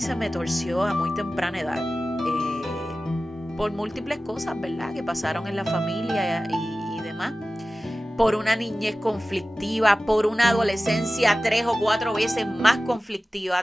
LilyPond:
<<
  \new Staff \with { instrumentName = "Mandolin" } { \time 6/8 \key e \minor \tempo 4. = 46 r4 d''4 e''8 d''8 | <d' b'>8 r2 r8 | r8 e''8 g''8 a''8 g''4 | r2. |
r8 e''8 g''8 a''8 g''4 | }
  \new Staff \with { instrumentName = "Steel-string acoustic guitar" } { \time 6/8 \key e \minor << { <e b g'>4 g'4 g'8 e'16 g'16 | g'4 g'4 g'8 g'8 | g'4 e'4 g'8 e'8 | d'4 d'4 d'8 d'8 |
g'4 g'4 g'8 g'8 | } \\ { e,8 e4 b,4. | e,8 e4 b,4. | a,8 e4 e4. | b,8 fis4 fis,4. |
e,8 e4 b,4. | } >> }
  \new Staff \with { instrumentName = "Five-string banjo" } { \time 6/8 \key e \minor r2. | r2. | r2. | r2. |
g8 b8 e'4 e'8 b8 | }
>>